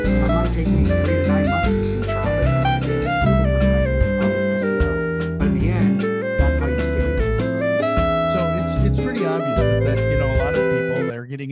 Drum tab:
RD |xxxxxxxx|xxxxxxxx|--------|--------|
HH |--------|--------|xxxxxxxx|xxxxxxxx|
SD |--r--r--|r-r---r-|--r--r--|r-r---r-|
BD |o--oo--o|o--oo--o|o--oo---|o--oo---|

RD |--------|--------|--------|
HH |xxxxxxxx|xxxxxxxx|xxxxxxxx|
SD |--r--r--|r-r---r-|--r--r--|
BD |o--oo---|o---o---|o--oo---|